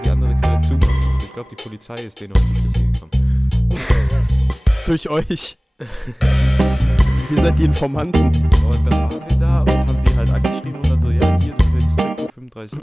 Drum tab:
CC |----------------|--------x-------|x---------------|----------------|
HH |x-xxxxx-x-xxxxxx|x-xxxxo---------|--xxxxx-x-xxxxxx|x-xxxxx-x-xxxxxx|
SD |----r-------r---|----r--r--------|--r-r-------r---|--r-r-------r---|
BD |----o-------o---|----o---o-------|----o-------o---|----o-------o---|